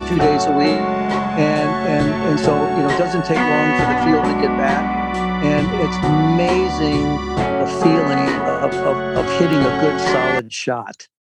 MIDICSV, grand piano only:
0, 0, Header, 1, 2, 480
1, 0, Start_track
1, 0, Key_signature, 3, "minor"
1, 0, Tempo, 895522
1, 109, Time_signature, 4, 2, 24, 8
1, 5570, End_track
2, 0, Start_track
2, 0, Title_t, "Grand piano"
2, 0, Program_c, 0, 0
2, 0, Control_c, 0, 64, 127
2, 0, Note_on_c, 0, 54, 53
2, 0, Note_on_c, 0, 59, 58
2, 0, Note_on_c, 0, 62, 59
2, 0, Note_on_c, 0, 64, 68
2, 70, Note_off_c, 0, 54, 0
2, 71, Note_off_c, 0, 59, 0
2, 72, Note_off_c, 0, 62, 0
2, 73, Note_off_c, 0, 64, 0
2, 100, Note_on_c, 0, 54, 73
2, 102, Note_on_c, 0, 57, 70
2, 104, Note_on_c, 0, 49, 63
2, 105, Note_on_c, 0, 61, 66
2, 105, Note_on_c, 0, 66, 97
2, 115, Control_c, 0, 64, 0
2, 222, Control_c, 0, 64, 127
2, 329, Note_off_c, 0, 54, 0
2, 333, Note_off_c, 0, 57, 0
2, 335, Note_off_c, 0, 61, 0
2, 335, Note_off_c, 0, 66, 0
2, 337, Note_on_c, 0, 54, 76
2, 343, Note_on_c, 0, 61, 69
2, 345, Note_on_c, 0, 66, 80
2, 805, Note_off_c, 0, 49, 0
2, 1255, Note_off_c, 0, 54, 0
2, 1258, Note_off_c, 0, 61, 0
2, 1259, Note_off_c, 0, 66, 0
2, 1302, Note_on_c, 0, 54, 53
2, 1307, Note_on_c, 0, 57, 56
2, 1308, Note_on_c, 0, 61, 49
2, 1310, Note_on_c, 0, 66, 65
2, 1989, Note_off_c, 0, 54, 0
2, 1992, Note_off_c, 0, 57, 0
2, 1992, Note_off_c, 0, 61, 0
2, 1993, Note_off_c, 0, 66, 0
2, 2028, Note_on_c, 0, 54, 70
2, 2028, Note_on_c, 0, 59, 57
2, 2030, Note_on_c, 0, 47, 59
2, 2032, Note_on_c, 0, 62, 62
2, 2032, Note_on_c, 0, 66, 80
2, 2036, Control_c, 0, 64, 0
2, 2132, Control_c, 0, 64, 127
2, 2256, Note_off_c, 0, 54, 0
2, 2256, Note_off_c, 0, 59, 0
2, 2258, Note_off_c, 0, 62, 0
2, 2258, Note_off_c, 0, 66, 0
2, 2264, Note_on_c, 0, 54, 68
2, 2267, Note_on_c, 0, 59, 62
2, 2268, Note_on_c, 0, 62, 63
2, 2271, Note_on_c, 0, 66, 83
2, 2728, Note_off_c, 0, 47, 0
2, 3178, Note_off_c, 0, 54, 0
2, 3180, Note_off_c, 0, 59, 0
2, 3180, Note_off_c, 0, 62, 0
2, 3182, Note_off_c, 0, 66, 0
2, 3229, Note_on_c, 0, 54, 56
2, 3234, Note_on_c, 0, 59, 53
2, 3236, Note_on_c, 0, 62, 54
2, 3237, Note_on_c, 0, 66, 63
2, 3913, Note_off_c, 0, 54, 0
2, 3915, Note_off_c, 0, 59, 0
2, 3916, Note_off_c, 0, 62, 0
2, 3917, Note_off_c, 0, 66, 0
2, 3949, Note_on_c, 0, 57, 58
2, 3950, Note_on_c, 0, 54, 67
2, 3951, Note_on_c, 0, 49, 49
2, 3953, Note_on_c, 0, 61, 57
2, 3956, Control_c, 0, 64, 0
2, 3956, Note_on_c, 0, 66, 66
2, 4034, Control_c, 0, 64, 127
2, 4175, Note_off_c, 0, 54, 0
2, 4177, Note_off_c, 0, 57, 0
2, 4179, Note_off_c, 0, 61, 0
2, 4180, Note_off_c, 0, 66, 0
2, 4183, Note_on_c, 0, 54, 64
2, 4187, Note_on_c, 0, 57, 63
2, 4189, Note_on_c, 0, 61, 67
2, 4190, Note_on_c, 0, 68, 85
2, 4648, Note_off_c, 0, 49, 0
2, 5098, Note_off_c, 0, 54, 0
2, 5100, Note_off_c, 0, 57, 0
2, 5101, Note_off_c, 0, 61, 0
2, 5101, Note_off_c, 0, 68, 0
2, 5142, Note_on_c, 0, 54, 52
2, 5144, Note_on_c, 0, 57, 56
2, 5147, Note_on_c, 0, 73, 52
2, 5148, Note_on_c, 0, 66, 62
2, 5570, Note_off_c, 0, 54, 0
2, 5570, Note_off_c, 0, 57, 0
2, 5570, Note_off_c, 0, 66, 0
2, 5570, Note_off_c, 0, 73, 0
2, 5570, End_track
0, 0, End_of_file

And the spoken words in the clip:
two days a week, and and and so you know it doesn't take long for the field to get back and it's amazing the feeling of of of hitting a good solid shot.